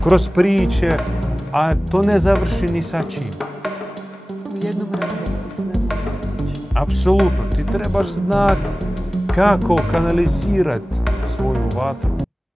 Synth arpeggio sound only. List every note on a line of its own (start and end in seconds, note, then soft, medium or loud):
0.10 0.18 G3 medium
0.42 0.55 G3 loud
0.58 0.71 A#3 loud
0.74 0.87 G2 medium
1.07 1.22 G3 medium
1.23 1.36 C#3 loud
1.71 1.84 G3 medium
2.03 2.11 G3 medium
2.36 2.49 G3 loud
2.52 2.65 A#3 loud
2.68 2.81 G2 medium
3.00 3.15 G3 medium
3.16 3.29 D3 loud
3.65 3.78 G3 medium
3.97 4.05 G3 medium
4.29 4.45 G3 medium
4.45 4.58 D4 medium
4.62 4.69 F3 medium
4.78 4.93 G3 medium
4.94 5.09 F3 loud
5.10 5.25 A3 loud
5.26 5.34 G3 medium
5.58 5.71 G3 loud
5.74 5.87 A#3 loud
5.91 6.03 G2 medium
6.23 6.38 G3 medium
6.39 6.52 D3 loud
6.87 7.00 G3 medium
7.20 7.27 G3 medium
7.52 7.65 G3 loud
7.68 7.81 A#3 loud
7.84 7.97 F#2 medium
8.16 8.32 F#3 medium
8.32 8.45 C#3 loud
8.81 8.94 F#3 medium
9.13 9.21 F#3 medium
9.45 9.58 F#3 loud
9.61 9.74 A#3 loud
9.78 9.91 F#2 medium
10.10 10.25 F#3 medium
10.26 10.39 C#3 loud
10.74 10.87 G3 medium
11.07 11.14 G3 medium
11.39 11.52 G3 loud
11.55 11.68 A#3 loud
11.71 11.84 G2 medium
12.03 12.19 G3 medium
12.20 12.24 C#3 loud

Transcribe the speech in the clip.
kroz priče, a to ne završi ni sa čim. U jednom razgovoru sve može otići. Apsolutno. Ti trebaš znat kako kanalizirati svoju vatru